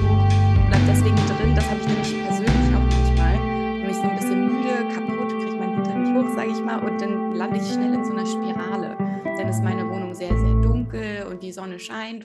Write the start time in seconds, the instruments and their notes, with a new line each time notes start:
Already playing: fingered electric bass G1, clean electric guitar A3, string section G4
0.30 closed hi-hat
0.56 clean electric guitar G3, kick
0.73 clean electric guitar B3, snare, closed hi-hat
1.00 clean electric guitar A3
1.17 snare, closed hi-hat
1.43 fingered electric bass D2
1.60 clean electric guitar A3, closed hi-hat
1.87 snare
2.04 closed hi-hat
2.30 clean electric guitar G3
2.47 fingered electric bass B1, clean electric guitar B3, snare, closed hi-hat
2.73 clean electric guitar A3
2.91 closed hi-hat
3.17 closed hi-hat
3.34 clean electric guitar A3
4.04 clean electric guitar G3
4.21 clean electric guitar B3
4.48 clean electric guitar A3
5.08 clean electric guitar A3
5.77 clean electric guitar G3
5.95 clean electric guitar B3
6.21 clean electric guitar A3
6.82 clean electric guitar A3
7.52 clean electric guitar G3
7.69 clean electric guitar B3
7.95 clean electric guitar A3
8.56 clean electric guitar A3
9.00 clean electric guitar G3
9.25 clean electric guitar E4
9.43 clean electric guitar A2
9.69 clean electric guitar A3
10.30 fingered electric bass A1, clean electric guitar A3